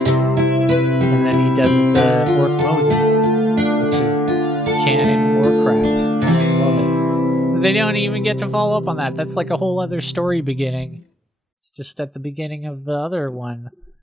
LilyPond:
\new Staff \with { instrumentName = "Steel-string acoustic guitar" } { \time 6/8 \key c \major \tempo 4. = 52 <c g c' e' b'>8 e'8 b'8 g8 e'8 c'8 | d8 f'8 a'8 a8 f'8 d'8 | d8 f'8 a'8 a8 f'8 d'8 | <c e g c' e' b'>2.~ |
<c e g c' e' b'>2. | }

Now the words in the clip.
And then he does the orc Moses, which is canon Warcraft. I love it. But they don't even get to follow up on that. That's like a whole other story beginning. It's just at the beginning of the other one.